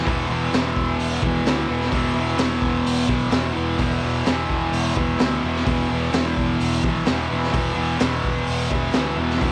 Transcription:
0.04 E1 E2 B2, kick, open hi-hat
0.09 E3
0.27 E1 E3
0.32 B2
0.51 E1 E2 B2, snare, open hi-hat
0.56 E3
0.76 E1, kick
0.99 E1, open hi-hat
1.22 E1 E3, kick
1.26 B2
1.45 D2 E2 B2, snare, open hi-hat
1.50 E3
1.68 E1 E3
1.72 B2
1.81 snare
1.89 E1 E2 B2 E3, kick, open hi-hat
2.14 E1 E3
2.19 B2
2.37 E1 E2 B2, snare, open hi-hat
2.42 E3
2.62 E1, kick
2.86 E1, open hi-hat
3.08 B1 E3, kick
3.12 B2
3.31 E1 E2 B2, snare, open hi-hat
3.35 E3
3.53 E1 E3
3.58 B2
3.78 E1 E2 B2, kick, open hi-hat
3.83 E3
4.02 E1 E3
4.07 B2
4.25 E1 E2 B2, snare, open hi-hat
4.30 E3
4.49 E1, kick
4.72 E1, open hi-hat
4.96 E1 E3, kick
5.00 B2
5.18 D2 E2 B2, snare, open hi-hat
5.23 E3
5.42 E1 E3
5.47 B2
5.56 snare
5.64 E1 E2 B2, kick, open hi-hat
5.69 E3
5.89 E1 E3
5.93 B2
6.11 E1 E2 B2, snare, open hi-hat
6.16 E3
6.37 E1, kick
6.60 E1, open hi-hat
6.83 B1 E3, kick
6.87 B2
7.06 E1 E2 B2, snare, open hi-hat
7.10 E3
7.29 E1 E3
7.34 B2
7.44 snare
7.51 E1 E2 B2, kick, open hi-hat
7.55 E3
7.74 E1 E3
7.79 B2
7.98 E1 E2 B2, snare, open hi-hat
8.03 E3
8.23 E1, kick
8.47 E1, open hi-hat
8.70 E1 B2 E3, kick
8.93 D2 E2 B2 E3, snare, open hi-hat
9.16 E1 E3
9.21 B2
9.30 snare
9.38 E1 E2 B2, kick, open hi-hat
9.43 E3

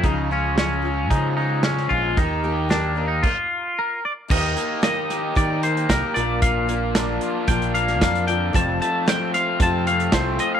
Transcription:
0.04 C#2 C#3 F3 G#3 C#4 D#4 F4 G#4, kick, closed hi-hat
0.31 C#3 F3 G#3 C#4 F4
0.55 C#3 F3 G#3 C#4 F4 G#4, snare, closed hi-hat
0.59 F4
0.82 G#3 C#4 F4
1.10 C#3 F3 G#3 C#4 D#4 F4 G#4, kick, closed hi-hat
1.37 C#4 D#4 F4
1.42 G#3
1.63 C#4 F4 G#4, snare, closed hi-hat
1.77 snare
1.89 A#1 C#4 F4, kick
1.93 G#3
2.17 D#2 D#3 A#3 D#4 G4 A#4, kick, closed hi-hat
2.44 D#3 A#3 D#4 G4
2.69 D#3 A#3 D4 G4 A#4, snare, closed hi-hat
2.95 A#3 D#4 G4
3.08 D#4
3.23 F4, kick, crash
3.79 A#4
4.05 D5
4.28 D#2 D#3 A#3 D#4 G4 A#4 D#5, kick, crash
4.32 G4
4.55 A#3 D#4 G4, closed hi-hat
4.82 D#3 A#3 D#4 G4 A#4 D#5, snare, closed hi-hat
5.10 G4, snare, closed hi-hat
5.35 D#3 A#3 D#4 G4 A#4 D5, kick, closed hi-hat
5.63 A#3 C5, closed hi-hat
5.77 closed hi-hat
5.89 C2 D#3 A#3 D#4 G4 A#4, kick, snare, closed hi-hat
6.14 A#1 A#2 F3 A#3 D4 F4 A#4 D5, closed hi-hat
6.42 A#2 F5, kick, closed hi-hat
6.67 A#3 D4 F4, closed hi-hat
6.95 F3 A#3 D4 F4 A#4, snare, closed hi-hat
7.21 F4, closed hi-hat
7.47 A#1 A#2 F3 A#3 D4 F4 A#4 G5, kick, closed hi-hat
7.62 closed hi-hat
7.74 A#3 F5, closed hi-hat
7.88 snare, closed hi-hat
8.01 F2 F3 A#3 D4 F4 A#4 F5, kick, snare, closed hi-hat
8.15 closed hi-hat
8.27 D3 A#3 D4 F4 G5, closed hi-hat
8.53 F1 F2 C3 F3 A3 C4 F4 A4 C5 A5, kick, closed hi-hat
8.80 F3 A3 C4 F4 A5, closed hi-hat
9.06 F3 A3 C4 F4 A4 C5 G5, snare, closed hi-hat
9.34 F4 F5, snare, closed hi-hat
9.59 F2 C3 F3 A3 C4 F4 A4 C5 A5, kick, closed hi-hat
9.87 A3 F5, closed hi-hat
10.00 closed hi-hat
10.12 C2 F3 A3 C4 F4 A4 C5, kick, snare, closed hi-hat
10.39 A3 C4 F4 D#5, closed hi-hat
10.43 F3
10.54 F5

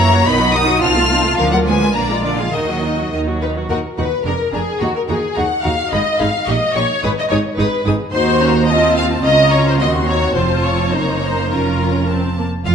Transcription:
Already playing: F#2 E3 A#3 E4 C#5 A#5
0.12 F#3 F#4
0.26 B1 D#3 B3 D#4 D#5 B5
0.39 F#3 F#4
0.53 D#3 D#4 F#5 D#6
0.67 F#3 F#4
0.81 C2 C4 D#4 F4 A5 F6
0.96 A3 F4
1.10 C4 D#4
1.24 A3 F4
1.37 D2 F3 D4 A#4 F5
1.52 F#3 A#3 F4 A#4 F#5
1.66 F3 G#3 D4 B4 G#5
1.81 A#3 F4
1.94 A#1 A#3 D4 D5 A#5
2.09 G#3 F4
2.23 D3 A#3 D4 F4 D5
2.38 F3 G#3 F4 G#4 F5
2.52 D#2 D#3 D#4 F#4 D#5
2.68 F#3 F#4
2.83 D#3 D#4
2.97 F#3 F#4
3.12 D#2 D#3 D#4 D#5
3.27 F#3 F#4
3.42 D#3 D#4 B4
3.56 F#3 F#4
3.69 D#2 D#4 F#4 A#4 F#5
3.97 D#2 D#4 F#4 B4 F#5
4.25 F1 F2 D4 G#4 A#4 A#5
4.53 F1 F2 D4 G#4 A#5
4.81 D#2 D#4 F#4 A#5
4.96 A#4
5.08 D#2 D#4 F#4 G#4 A#5
5.35 D#2 D#4 F#4 F#5 A#5
5.63 D#2 D#4 F#4 F5 A#5
5.92 G#1 G#2 D#4 G#4 D#5 B5
6.19 G#1 G#2 D#4 G#4 F5 B5
6.46 A#1 A#2 D#4 G4 D#5 C#6
6.75 A#1 A#2 D#4 G4 C#5 C#6
7.03 G#1 G#2 D#4 G#4 B4 D#6
7.19 D#5
7.30 G#1 G#2 D#4 G#4 C#5 D#6
7.58 G#1 G#2 D#4 G#4 B4 D#6
7.86 G#1 G#2 D#4 G#4 D#6
8.13 D#2 D#4 F#4 C5 C6
8.41 C#4 A#5
8.68 C4 F4 D#5 A5
8.97 F5
9.24 C#2 C#4 F4 D#5 A#5
9.52 C#5
9.68 C5
9.80 D#2 C4 F#4 D#5 C6
10.07 C#5 A#5
10.35 F1 F2 C4 F4 C5 A5
10.64 C#5
10.92 F#1 F#2 A#3 D#4 C5 A#5
11.00 C#5
11.09 C5
11.19 C#5
11.27 C5
11.50 F1 F2 C#4 F4 A#4 A#5
12.08 C4 A5
12.37 A#3
12.66 F1 F2 F4 F5

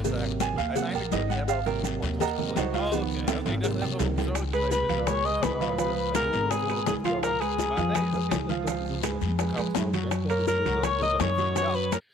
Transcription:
Already playing: G#1
0.04 C3 F#3 A#3, cowbell, high conga, low agogo, long guiro, maracas
0.23 high conga, maracas
0.40 G#5, cowbell, high conga, low timbale, low agogo, short guiro, maracas
0.58 D#2 F5, cowbell, short guiro, maracas
0.76 C3 F#3 A#3 F#5, cowbell, high conga, low agogo, long guiro, maracas
0.94 A#1 A#4, high conga, low agogo, maracas
1.12 G#1 D#5, cowbell, high conga, low timbale, short guiro, maracas
1.30 F#5, high conga, low agogo, short guiro, maracas
1.48 F5, cowbell, high conga, low agogo, long guiro, maracas
1.66 C3 F#3 A#3 A#4, cowbell, high conga, low agogo, maracas
1.84 cowbell, high conga, low timbale, low agogo, short guiro, maracas
2.02 D#2, cowbell, high conga, short guiro, maracas
2.20 A#4 D#5 F#5 A#5, cowbell, high conga, low conga, low agogo, long guiro, maracas
2.38 C3 F#3 A#3, high conga, low conga, maracas
2.56 C#2 F#4 C5 D#5 F#5, cowbell, high conga, low timbale, low agogo, short guiro, maracas
2.74 F4 F5, cowbell, high conga, short guiro, maracas
2.92 D#3 F3 B3, cowbell, high conga, low agogo, long guiro, maracas
3.10 high conga, maracas
3.28 cowbell, high conga, high timbale, low agogo, short guiro, maracas
3.46 G#1, cowbell, high timbale, short guiro, maracas
3.63 C3 F#3 A#3, cowbell, high conga, low agogo, long guiro, maracas
3.81 C2, high conga, low agogo, maracas
3.99 C#2, cowbell, high conga, low timbale, short guiro, maracas
4.18 high conga, low timbale, low agogo, short guiro, maracas
4.35 high bongo, high conga, high timbale, long guiro, maracas
4.53 G#3 G#4 B4 B5, high conga, high timbale, maracas
4.71 B4 B5, high bongo, high conga, low timbale, short guiro, maracas
4.88 C#2 F3 F4 F5, high bongo, high conga, high timbale, short guiro, maracas
5.07 G#3 G#4 B4 C#5 C#6, high bongo, high conga, low conga, high timbale, long guiro, maracas
5.24 G#3 G#4 B4 D#5 D#6, high bongo, high conga, maracas
5.43 C#2 B4 B5, high bongo, low bongo, high conga, high timbale, low timbale, short guiro, maracas
5.60 F3 F4 F5, high bongo, short guiro, maracas
5.78 F3 F4 B4 F5 B5, high bongo, high conga, high timbale, long guiro, maracas
5.96 high bongo, high conga, maracas
6.15 G#3 B3 G#4 A#4 A#5, high bongo, high conga, high timbale, low timbale, short guiro, maracas
6.33 G#1, short guiro, maracas
6.51 G#3 G#4 B4 G#5, high bongo, high conga, high timbale, long guiro, maracas
6.69 G#3 G#4 B4, high bongo, high conga, high timbale, maracas
6.86 C#2 G#4 G#5, high bongo, low bongo, high conga, low timbale, short guiro, maracas
7.04 F3 F4 F5, high bongo, high conga, high timbale, short guiro, maracas
7.23 A#4 A#5, high bongo, high conga, high timbale, long guiro, maracas
7.41 G#3 G#4 B4 G#5, high conga, high timbale, maracas
7.58 high bongo, high conga, low timbale, short guiro, maracas
7.77 F2 F3 F4 F5, high bongo, high conga, high timbale, short guiro, maracas
7.95 G#3 G#4 B4, high bongo, high conga, low conga, high timbale, long guiro, maracas
8.13 G#3 G#4 B4, high bongo, high conga, low conga, maracas
8.31 C#2, high bongo, low bongo, high conga, high timbale, low timbale, short guiro, maracas
8.49 F3 F4 F5, high bongo, high conga, short guiro, maracas
8.67 F3 F4 F5, high bongo, high conga, high timbale, long guiro, maracas
8.85 high bongo, high conga, maracas
9.03 G#3 G#4 B4, high bongo, high conga, high timbale, low timbale, short guiro, maracas
9.21 F2, high conga, short guiro, maracas
9.39 G#3 G#4 B4, high bongo, high timbale, long guiro, maracas
9.57 F2 G#3 G#4 B4, high bongo, high timbale, maracas
9.75 F#2, high bongo, low bongo, low conga, low timbale, short guiro, maracas
9.93 F#3 F#4 F#5, high bongo, low conga, high timbale, short guiro, maracas
10.11 high bongo, high timbale, long guiro, maracas
10.29 A#3 A#4 C#5 A#5, high conga, high timbale, maracas
10.47 A#4 A#5, high bongo, high conga, low timbale, short guiro, maracas
10.65 C#2 F#3 F#4 F#5, high bongo, high conga, high timbale, short guiro, maracas
10.83 A#3 A#4 C#5 C#6, high bongo, high conga, low conga, high timbale, long guiro, maracas
11.01 A#3 A#4 C#5 D#5 D#6, high bongo, high conga, low conga, maracas
11.20 F#2 C#5 C#6, high bongo, low bongo, high conga, high timbale, low timbale, short guiro, maracas
11.38 F#3 F#4 F#5, high bongo, short guiro, maracas
11.56 F#3 F#4 C#5 F#5 C#6, high bongo, high conga, high timbale, long guiro, maracas
11.74 B4 B5, high bongo, high conga, maracas
11.92 A#3 A#4 C#5 A#5, high bongo, high conga, high timbale, low timbale, short guiro, maracas

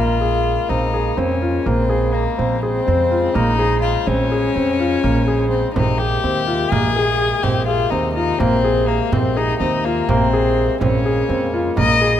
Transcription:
Already playing: A#1 C#3 G#3 A#3 F4
0.21 G#4
0.69 A#1 C4 D#4
0.94 G#4
1.17 F2 C4 C#4
1.42 F4
1.66 A#1 A#3 C4
1.90 G#4
2.14 A#3
2.38 A#1 C4 C5
2.62 C4 G#4
2.87 F2 C4
3.11 F4
3.34 A#1 A#3 D#4
3.59 G#4
3.82 F4
4.07 A#1 C4 C#4
4.32 G#4
4.56 F2 C4
4.79 F4
5.04 A#1 A#3
5.28 G#4
5.51 C4
5.74 A#1 C3 G#3 A#3 C4 D#4, frame drum
5.98 G4 G#4
6.24 D#2 C4
6.47 F4
6.70 A#1 A#3 G#4, frame drum
6.96 G#4
7.43 A#1 C4 G4, frame drum
7.67 F4 G#4
7.90 D#2 C4 D#4
8.14 D#4 F4
8.39 A#1 A#3 C4, frame drum
8.64 G#4
8.88 A#3
9.12 A#1 C4, frame drum
9.37 D#4 G#4
9.60 D#2 C4 D#4
9.84 A#3 F4
10.09 A#1 A#3 C4, frame drum
10.34 G#4
10.81 A#1 C#3 A#3 C4 C#4, frame drum
11.06 G#4
11.29 F2 C4
11.54 F4
11.77 A#1 A#3 D#5, frame drum
12.02 G#4

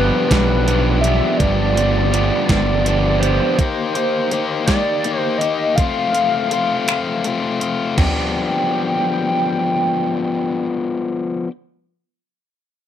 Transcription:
Already playing: G1 G2 F3 B3 D4 G4 B4
0.28 B1 F3 B3 D4 G4 B4, kick, snare, closed hi-hat
0.67 F3 B3 D4 G4, closed hi-hat
1.01 D4 G4 E5, closed hi-hat
1.05 B3
1.37 G1 G2 F3 B3 D5, kick, closed hi-hat
1.41 D4 G4
1.75 F3 B3 D4 G4, closed hi-hat
2.12 F3 B3 D4 G4, closed hi-hat
2.46 G1 F3 D4 G4 D5, kick, closed hi-hat
2.50 B3, snare
2.86 F3 B3 D4 G4, closed hi-hat
3.20 D4 G4 C5, closed hi-hat
3.24 B3
3.59 A#3 D#4 G4, kick, closed hi-hat
3.95 D#4 G4, closed hi-hat
4.31 A#3 D#4 G4, closed hi-hat
4.66 D#4 G4 D5, kick, snare, closed hi-hat
5.04 A#3 D#4 G4, closed hi-hat
5.18 C5
5.38 G4 D#5, closed hi-hat
5.44 D#4
5.76 A3 C4 F5, kick, closed hi-hat
5.80 F4
6.13 C4 F4, closed hi-hat
6.51 A3 C4 F4, closed hi-hat
6.88 C4 F4, finger snap, closed hi-hat
7.24 A3 C4 F4, closed hi-hat
7.60 C4 F4, closed hi-hat
7.97 F3 B3 D4 G5, kick, floor tom, crash
8.01 G4

